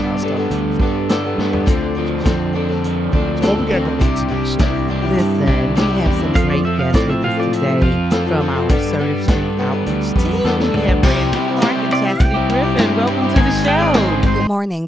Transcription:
Already playing: G2 D3 G3 B3 D4 A4
0.22 G3 B3 D4 A4
0.36 G3 B3 D4 A4, snare
0.50 D2 G3, closed hi-hat
0.79 G2 G3 B3 D4 A4, kick
1.09 G2 D3 G3 B3 D4 A4, snare, closed hi-hat
1.24 G3 B3 D4 A4
1.38 G2 G3 B3 D4 A4, snare
1.52 G3 B3 D4 A4, floor tom
1.66 D2 D3 F3 C4 D4 A4, kick, closed hi-hat
1.95 F3 C4 D4 A4
2.24 F2 D3 F3 C4 D4 A4, kick, snare, closed hi-hat
2.53 F3 C4 D4 A4
2.68 C4 D4 A4, snare
2.84 F3, closed hi-hat
3.12 D2 F3 C4 D4 A4, kick
3.41 D3 F3 C4 D4 A4, snare, closed hi-hat
3.54 C4 D4 A4
3.69 F3 C4 D4 A4
3.85 C4 D4 A4
3.99 C2 C3 G3 D4 E4 G4, kick, closed hi-hat
4.28 G3 D4 E4 G4
4.59 C2 C3 G3 C4 D4 E4 G4, kick, snare, closed hi-hat
4.88 G3 D4 E4 G4
5.02 D4 E4 G4
5.18 G2 G3, closed hi-hat
5.46 C2 G3 D4 E4 G4, kick
5.75 C3 G3 D4 E4 G4, snare, closed hi-hat
5.90 D4 E4 G4
6.04 E2 G3 C4 D4 E4 G4, kick
6.20 D4 E4 G4
6.34 F2 F3 C4 F4 A4 F5, kick, closed hi-hat
6.50 D5
6.63 F3 C4 F4 A4 E5
6.79 F5
6.93 A2 F3 C4 F4 A4 D5, kick, snare, closed hi-hat
7.10 E5
7.22 F3 C4 F4 A4 F5
7.37 C4 F4 A4 D5
7.53 F3 E5, closed hi-hat
7.81 F2 F3 C4 F4 A4 F5, kick
8.10 F3 C4 F4 A4, snare, closed hi-hat
8.25 C4 F4 A4
8.41 F3 C4 F4 A4
8.55 C4 F4 A4
8.69 G2 D3 G3 B3 D4 A4, kick, closed hi-hat
8.99 G3 B3 D4 A4
9.28 G2 D3 G3 B3 D4 A4, kick, snare, closed hi-hat
9.57 G3 B3 D4 A4
9.71 G3 B3 D4 A4
9.86 D2 G3, closed hi-hat
10.16 F2 G3 B3 D4 A4, kick
10.44 E2 G2 D3 G3 B3 D4 A4, snare
10.60 G3 B3 D4 A4, snare
10.74 D2 G3 B3 D4 A4, mid tom
10.89 G3 B3 D4 A4, kick
11.03 C2 C3 G3 C4 E4 G4, kick, crash
11.32 C3 G3 C4 E4 G4, ride
11.48 C4 E4 G4
11.62 C3 G3 C4 E4 G4, snare, ride
11.76 C4 E4 G4
11.90 G3 C4 E4 G4 D5, muted overdriven electric guitar stroke, ride
12.05 C4 E4 G4 E5, snare
12.20 C2 G5, kick, ride
12.34 C4 E4 G4
12.49 G3 C4 E4 G4, ride
12.63 C4 E4 G4
12.77 G2 C3 G3 C4 E4 G4, snare, ride
12.92 C4 E4 G4
13.07 G3 C4 E4 G4, ride
13.21 C4 E4 G4
13.36 G#1 G#2 D#3 G#3 C4 D#4 G#4 G#5, kick, ride
13.64 G#3 C4 D#4 G#4, ride
13.68 G5
13.79 G#3 C4 D#4 G#4 D5
13.94 G#2 D#3 G#3 C4 D#4 G#4 C5, snare, ride
14.08 G#3 C4 D#4 G#4
14.23 G#3 C4 D#4 G#4 C5, muted overdriven electric guitar stroke, kick, ride
14.37 G#3 C4 D#4 G#4, snare

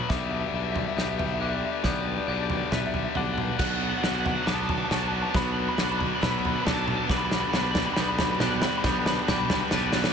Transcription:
Already playing: B2 B3 D4 B4
0.03 B5
0.09 B1 G2 D3 G3 B3 G4 D5 E5 D6, kick, snare, floor tom
0.17 E5
0.26 E5
0.33 E5
0.40 E5
0.48 B1 E5
0.54 G2 D3 G3 E5
0.64 E5
0.72 E5, floor tom
0.79 E5
0.88 E5
0.95 B1 G2 D3 G3 B3 E5 G6, snare
1.04 E5
1.11 E5
1.19 E5, floor tom
1.26 E5
1.34 E5
1.40 G2 D3 G3 G4 E5 F#6
1.49 E5
1.57 E5
1.65 E5
1.72 E5
1.83 B1 G2 D3 G3 B3 D5 G6, kick, snare, floor tom
1.92 D5
2.01 D5
2.08 D5
2.17 D5
2.27 B1 G2 D3 G3 D4 D5 G6
2.34 D5
2.42 D5
2.50 D5, floor tom
2.57 D5
2.65 D5
2.71 B1 G2 D3 G3 B4 E5 A6, snare, floor tom, mid tom
2.82 E5
2.87 E5
2.94 E5, floor tom
3.03 E5
3.10 E5
3.14 B1 G2 D3 G3 D4 F#5 G7, floor tom
3.24 F#5
3.33 F#5
3.38 mid tom
3.42 F#5
3.50 F#5
3.57 B1 B2 F#3 B3 B4 F#5 F#6, kick, snare, floor tom, crash
3.62 D4
3.67 F#5
3.75 F#5
3.83 F#5
3.89 F#5
3.98 B2 F#5
4.02 B1 F#3 B3 D4 F#5, snare
4.12 F#5
4.20 F#5
4.26 F#5, floor tom
4.36 F#5
4.43 B1 B2 F#3 B3 F#5 D6
4.47 B3 D4 A5, snare
4.55 A5
4.63 A5
4.69 A5, floor tom
4.78 A5
4.84 A5
4.89 B1 B2 F#3 B3 D4 F#4 A5, snare
5.00 A5
5.08 A5
5.15 A5
5.22 A5
5.30 B1 B2 B3 A5 F#6
5.34 F#3 B3 D4 B5, kick, snare, floor tom
5.52 B5
5.59 B5
5.69 B5
5.76 B1 B2 F#3 B3 D4 B5 F#6, snare
5.80 D4
5.84 B5
5.91 B5
5.99 B5, floor tom
6.08 B5
6.15 B5
6.21 B1 B2 F#3 B3 D4 B4 B5 E6, snare, floor tom, mid tom
6.30 B5
6.39 B5
6.45 B5, floor tom
6.54 B5
6.62 B1 B2 F#3 B3 D4 A5 B5
6.66 D4, snare, floor tom
6.74 A5
6.81 A5
6.87 A5, mid tom
6.96 A5
7.04 G2 A5
7.09 B1 B2 D3 G3 B3 D4 G5 B5 D6, kick, snare, floor tom
7.18 B5
7.25 B5
7.31 B5, snare
7.40 B5
7.49 G2 B2 B5
7.53 B1 D3 G3 B3 D4 B5, snare
7.63 B5
7.71 B5, snare, floor tom
7.79 B5
7.86 B5
7.93 G2 B2 D3 G3 B5 G6, snare
7.98 B1 B3 D4
8.02 B5
8.09 B5
8.18 B5, snare, floor tom
8.25 B5
8.32 B5
8.39 G2 B2 D3 G3 B3 D4 G4 B5 F#6, snare, mid tom
8.47 B5
8.55 B5
8.62 B5, snare
8.69 B5
8.78 B5
8.83 B1 G2 B2 D3 G3 B3 D4 B5 G6, kick, snare, floor tom
8.92 B5
8.99 B5
9.06 B5, snare
9.16 B5
9.23 B5
9.28 B1 G2 B2 D3 G3 B3 D4 B5 G6, snare, floor tom, mid tom
9.38 B5
9.45 B5
9.50 B5, snare, floor tom
9.61 B5
9.71 B1 G2 B2 D3 G3 B3 D4 B4 A6, snare
9.92 snare
10.04 snare

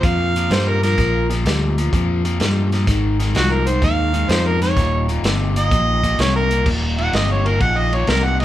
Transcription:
0.03 F2 A#2 F3 F5, kick, closed hi-hat
0.36 A#2 F3, closed hi-hat
0.50 G2 A#2 G3 C5, snare, closed hi-hat
0.68 A#4
0.83 A#2 F3 A#4, snare, closed hi-hat
0.98 A#1 A#2 F3, kick, snare, closed hi-hat
1.30 A#2 F3, snare, closed hi-hat
1.45 D2 A#2 G3, snare, closed hi-hat
1.78 A#2 F3, closed hi-hat
1.93 F2 A#2 F3, kick, closed hi-hat
2.25 A#2 F3, closed hi-hat
2.40 G2 A#2 G3, snare, closed hi-hat
2.72 A#2 F3, snare, closed hi-hat
2.87 G#1 G#2 D#3, kick, snare, closed hi-hat
3.19 G#2 D#3, snare, closed hi-hat
3.35 C2 G#2 F3 F#4, snare, closed hi-hat
3.52 A#4
3.67 G#2 D#3 C5, closed hi-hat
3.82 D#2 G#2 D#3 F5, kick, snare, closed hi-hat
4.13 G#2 D#3, closed hi-hat
4.29 F2 G#2 F3 C5, snare, closed hi-hat
4.47 A#4
4.61 G#2 D#3 C#5, snare, closed hi-hat
4.77 D#1 D#2 A#2, kick, snare, closed hi-hat
5.08 D#2 A#2, closed hi-hat
5.23 G1 D#2 C3, snare, closed hi-hat
5.56 D#2 A#2 D#5, closed hi-hat
5.71 A#1 D#2 A#2, kick, closed hi-hat
6.04 D#2 A#2, kick, closed hi-hat
6.19 C2 D#2 C3 C#5, snare, closed hi-hat
6.36 A#4
6.51 D#2 A#2, closed hi-hat
6.66 D#1 D#2 A#2, kick, crash
6.98 D#2 A#2 F#5, ride
7.13 G1 D#2 C3 D#5, snare, ride
7.31 C#5
7.46 D#2 A#2 A#4, ride
7.60 A#1 D#2 A#2 F#5, kick, ride
7.77 D#5
7.93 D#2 A#2 C#5, ride
8.07 C2 D#2 C3 A#4, snare, ride
8.24 F#5
8.40 D#2 A#2 D#5, ride

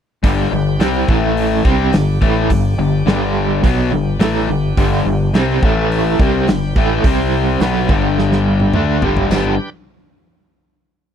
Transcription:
0.23 G1 G2 D3 G3 D4 G4 B4 G5, kick, open hi-hat
0.51 G1 G2 D3
0.80 C2 C3 G3 C4, snare, open hi-hat
1.08 A1 A2 E3 A3 E4 A4 E5, kick
1.37 open hi-hat
1.65 C2 C3 G3 B3 C4 D4 G4 D5, kick
1.93 G1 G2 D3, snare, open hi-hat
2.21 A1 A2 E3 A3, kick
2.50 G1 G2 D3, kick, open hi-hat
2.78 G1 G2 D3
3.06 G1 G2 D3 G3, snare, open hi-hat
3.63 B1 B2 F#3 B3, kick, open hi-hat
3.91 G1 G2 D3 B3 D4 G4
4.19 A1 A2 E3 A3, snare, open hi-hat
4.48 G1 G2 D3
4.77 G1 G2 D3 G3, kick, open hi-hat
4.93 snare
5.05 G1 G2 D3
5.34 C2 C3 G3 C4, snare, open hi-hat
5.62 A1 A2 E3 A3 E4 A4 E5, kick
5.92 open hi-hat
6.19 C2 C3 G3 C4 D4 G4 B4 G5, kick
6.47 G1 G2 D3, snare, open hi-hat
6.76 A1 A2 E3 A3, kick
7.04 C2 C3 G3 C4 G4 C5 G5, kick, open hi-hat
7.60 B1 B2 F#3 B3 D4 G4 B4 G5, snare, open hi-hat
7.89 G1 G2 D3 G3, kick
8.19 snare
8.32 snare
8.60 high tom
8.73 D2 D3 A3 D4, mid tom
9.02 G1 G2 D3 G3, floor tom
9.17 floor tom
9.30 G1 G2 D3 G3 B3 D4 G4 B4 G5, snare, splash

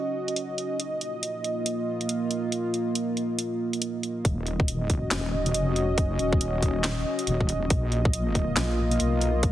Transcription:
Already playing: C#4 F#4 D#5
0.28 closed hi-hat
0.36 closed hi-hat
0.58 closed hi-hat
0.80 A#3 F4, closed hi-hat
1.01 closed hi-hat
1.23 closed hi-hat
1.44 closed hi-hat
1.66 closed hi-hat
2.01 closed hi-hat
2.09 closed hi-hat
2.31 closed hi-hat
2.52 closed hi-hat
2.74 closed hi-hat
2.95 closed hi-hat
3.17 closed hi-hat
3.39 closed hi-hat
3.73 closed hi-hat
3.82 closed hi-hat
4.03 closed hi-hat
4.25 D#1 C#4 F#4 D#5, kick, closed hi-hat
4.47 closed hi-hat
4.60 kick
4.68 closed hi-hat
4.90 kick, closed hi-hat
5.11 D#1, snare, clap, closed hi-hat
5.46 closed hi-hat
5.54 F1, closed hi-hat
5.76 closed hi-hat
5.98 kick, closed hi-hat
6.19 D#1, closed hi-hat
6.33 kick
6.41 closed hi-hat
6.62 kick, closed hi-hat
6.84 snare, clap, closed hi-hat
7.19 closed hi-hat
7.27 D#1, closed hi-hat
7.40 kick
7.49 closed hi-hat
7.70 A#1 A#3 F4 D#5, kick, closed hi-hat
7.92 closed hi-hat
8.05 kick
8.13 closed hi-hat
8.35 kick, closed hi-hat
8.57 A#1, snare, clap, closed hi-hat
8.91 closed hi-hat
9.00 B1, closed hi-hat
9.21 closed hi-hat
9.43 kick, closed hi-hat

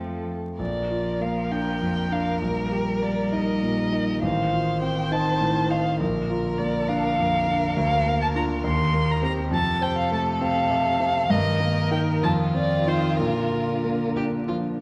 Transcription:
Already playing: F2 F3 A3 C4 F4 A4
0.58 A#1 F3 A#4 D5
0.90 F4
1.21 A#3 F5
1.51 D4 G5
1.82 F2
2.12 D4 F5
2.42 A#1 G3 A#4
2.72 G4
3.02 A#3 D5
3.32 D#4 D#5
3.62 A#2
3.92 D#4
4.22 A1 D#3 C5 F5
4.52 F4
4.82 C4 G5
5.11 D#4 A5
5.41 A2
5.70 D#4 F5
5.99 A#1 D3 A#4
6.30 F4
6.58 A#3 D5
6.89 D4 F5
7.19 F2
7.48 D4
7.76 D2 F5
8.06 A#3
8.22 A5
8.35 D4 F4 A#5
8.64 D#2 D#3 C6
8.93 A#3
9.11 A#5
9.22 C4 G4 A#5
9.51 F2 C3 A4 A5
9.81 C5 G5
9.98 F5
10.11 A3 A5
10.41 C4 F5
10.70 C3
11.00 C4
11.30 G2 D#3 A#4 D#5
11.60 A#3
11.91 D#4 A#4 G5
12.23 F2 F4 A5
12.54 C4 D5
12.86 D#4 F4 C5
13.18 A#2 D3 A#4
13.51 F4
13.84 A#3
14.16 D4 G4
14.48 F3 F4

